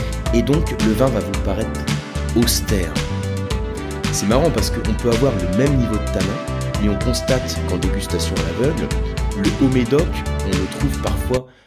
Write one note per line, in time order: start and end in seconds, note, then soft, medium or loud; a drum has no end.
0.00 0.21 A1 medium
0.00 3.46 C3 medium
0.00 7.79 G3 medium
0.00 3.46 A3 medium
0.00 1.30 E4 medium
0.00 0.22 C5 loud
0.12 0.19 A3 loud
0.12 closed hi-hat medium
0.26 0.49 A1 medium
0.26 0.33 A3 medium
0.26 0.38 E5 loud
0.26 kick loud
0.26 closed hi-hat medium
0.39 0.46 E4 medium
0.53 0.65 A1 loud
0.53 0.63 A4 loud
0.53 1.09 A4 loud
0.53 kick loud
0.53 closed hi-hat medium
0.66 0.73 E4 medium
0.66 closed hi-hat medium
0.80 0.91 A1 medium
0.80 0.90 E4 loud
0.80 snare loud
0.80 closed hi-hat medium
0.93 1.05 A1 medium
0.93 1.00 A3 loud
1.07 1.18 A1 medium
1.07 1.17 A3 medium
1.07 2.15 C5 loud
1.07 closed hi-hat medium
1.21 1.27 A3 loud
1.21 closed hi-hat medium
1.34 1.56 D2 medium
1.34 1.41 D4 medium
1.34 3.48 D4 medium
1.34 kick loud
1.34 closed hi-hat medium
1.48 1.54 A4 medium
1.61 1.84 D2 medium
1.61 1.71 D5 loud
1.61 closed hi-hat medium
1.74 1.81 A4 medium
1.74 closed hi-hat medium
1.88 1.99 D2 medium
1.88 1.98 A4 loud
1.88 snare loud
1.88 closed hi-hat medium
2.01 2.08 D4 loud
2.15 2.38 D2 loud
2.15 2.25 D4 medium
2.15 snare soft
2.15 closed hi-hat medium
2.29 2.35 D4 loud
2.29 closed hi-hat medium
2.42 2.65 D2 medium
2.42 2.49 D4 medium
2.42 kick loud
2.42 closed hi-hat medium
2.56 2.62 A4 medium
2.69 2.80 D2 medium
2.69 2.79 D5 medium
2.69 kick loud
2.69 closed hi-hat medium
2.83 2.93 D4 loud
2.83 closed hi-hat medium
2.96 3.07 D1 medium
2.96 3.00 D4 loud
2.96 3.52 B4 loud
2.96 snare loud
2.96 closed hi-hat medium
3.10 3.21 G2 medium
3.10 3.16 D4 medium
3.23 3.46 G2 medium
3.23 3.33 D5 loud
3.23 closed hi-hat medium
3.37 3.47 D4 medium
3.37 closed hi-hat medium
3.50 3.62 G1 medium
3.50 5.64 D3 medium
3.50 3.57 G3 medium
3.50 5.64 B3 medium
3.50 9.95 E4 medium
3.50 3.79 A4 loud
3.50 kick loud
3.50 closed hi-hat medium
3.64 3.71 D4 medium
3.77 4.00 D2 medium
3.77 3.87 G4 medium
3.77 4.31 G4 loud
3.77 closed hi-hat medium
3.91 3.98 D4 medium
3.91 closed hi-hat medium
4.04 4.16 G1 medium
4.04 4.14 D4 loud
4.04 snare loud
4.04 closed hi-hat medium
4.18 4.25 G3 loud
4.31 4.54 G1 medium
4.31 4.41 G3 medium
4.31 5.14 B4 loud
4.31 kick medium
4.31 closed hi-hat medium
4.45 4.52 G3 loud
4.45 closed hi-hat medium
4.58 4.81 G1 medium
4.58 4.65 G3 medium
4.58 kick loud
4.58 closed hi-hat medium
4.72 4.79 D4 medium
4.85 4.96 G1 loud
4.85 4.96 G4 loud
4.85 kick loud
4.85 closed hi-hat medium
4.99 5.06 D4 medium
4.99 closed hi-hat medium
5.12 5.24 G1 medium
5.12 5.23 D4 loud
5.12 5.68 D5 loud
5.12 snare loud
5.12 closed hi-hat medium
5.26 5.37 G1 medium
5.26 5.33 G3 loud
5.39 5.51 G1 medium
5.39 5.50 G3 medium
5.39 closed hi-hat medium
5.53 5.60 G3 loud
5.53 closed hi-hat medium
5.66 5.89 C2 medium
5.66 11.37 C3 medium
5.66 5.73 C4 medium
5.66 6.20 E5 loud
5.66 kick loud
5.66 closed hi-hat medium
5.80 5.87 G4 medium
5.93 6.16 C2 medium
5.93 6.04 C5 loud
5.93 closed hi-hat medium
6.07 6.14 G4 medium
6.07 closed hi-hat medium
6.20 6.32 C2 medium
6.20 6.31 G4 loud
6.20 6.76 D5 loud
6.20 snare loud
6.20 closed hi-hat medium
6.34 6.41 C4 loud
6.48 6.70 C2 loud
6.48 6.58 C4 medium
6.48 closed hi-hat medium
6.61 6.68 C4 loud
6.61 closed hi-hat medium
6.74 6.97 C2 medium
6.74 6.81 C4 medium
6.74 7.57 E5 loud
6.74 kick loud
6.74 closed hi-hat medium
6.88 6.95 G4 medium
7.01 7.13 C2 medium
7.01 7.12 C5 loud
7.01 kick loud
7.01 closed hi-hat medium
7.15 7.22 G4 medium
7.15 closed hi-hat medium
7.29 7.40 G1 medium
7.29 7.39 G4 loud
7.29 snare loud
7.29 closed hi-hat medium
7.42 7.53 E2 medium
7.42 7.49 C4 loud
7.56 7.78 E2 medium
7.56 7.66 C4 medium
7.56 7.84 G4 loud
7.56 closed hi-hat medium
7.69 7.76 C4 loud
7.69 closed hi-hat medium
7.83 7.94 A1 loud
7.83 11.37 G3 medium
7.83 11.37 A3 medium
7.83 7.90 A3 medium
7.83 8.36 B4 loud
7.83 kick loud
7.83 closed hi-hat medium
7.96 8.03 E4 medium
8.10 8.32 E2 medium
8.10 8.20 A4 loud
8.10 closed hi-hat medium
8.23 8.30 E4 medium
8.23 closed hi-hat medium
8.37 8.48 A1 medium
8.37 8.47 E4 loud
8.37 8.87 B4 loud
8.37 snare loud
8.37 closed hi-hat medium
8.50 8.57 A3 loud
8.64 8.86 A1 medium
8.64 8.74 A3 medium
8.64 kick medium
8.64 closed hi-hat medium
8.77 8.84 A3 loud
8.77 closed hi-hat medium
8.91 9.13 A1 medium
8.91 8.98 A3 medium
8.91 9.46 A4 loud
8.91 kick loud
8.91 closed hi-hat medium
9.04 9.11 E4 medium
9.17 9.29 A1 loud
9.17 9.28 A4 loud
9.17 kick loud
9.17 closed hi-hat medium
9.31 9.38 E4 medium
9.31 closed hi-hat medium
9.45 9.56 A1 medium
9.45 9.55 E4 medium
9.45 10.00 G4 medium
9.45 snare loud
9.45 closed hi-hat medium
9.58 9.70 A1 medium
9.58 9.65 A3 loud
9.72 9.83 A1 medium
9.72 9.82 A3 medium
9.72 closed hi-hat medium
9.85 9.92 A3 loud
9.85 closed hi-hat medium
9.99 10.21 D2 medium
9.99 10.06 D4 medium
9.99 11.37 D4 medium
9.99 11.37 A4 loud
9.99 kick loud
9.99 closed hi-hat medium
10.13 10.19 A4 medium
10.26 10.49 D2 medium
10.26 10.36 D5 loud
10.26 closed hi-hat medium
10.39 10.46 A4 medium
10.39 closed hi-hat medium
10.53 10.64 D2 medium
10.53 10.63 A4 loud
10.53 snare loud
10.53 closed hi-hat medium
10.66 10.73 D4 loud
10.80 11.03 D2 loud
10.80 10.90 D4 medium
10.80 kick medium
10.80 closed hi-hat medium
10.94 11.00 D4 loud
10.94 closed hi-hat medium
11.07 11.30 D2 medium
11.07 11.14 D4 medium
11.07 kick loud
11.07 closed hi-hat medium
11.20 11.27 A4 medium
11.34 11.37 D5 loud
11.34 kick loud
11.34 closed hi-hat medium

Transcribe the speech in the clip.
et donc le vin va vous paraître plus austère. C'est marrant parce qu'on peut avoir le même niveau de tanin, mais on constate qu'en dégustation à l'aveugle, le haut médoc, on le trouve parfois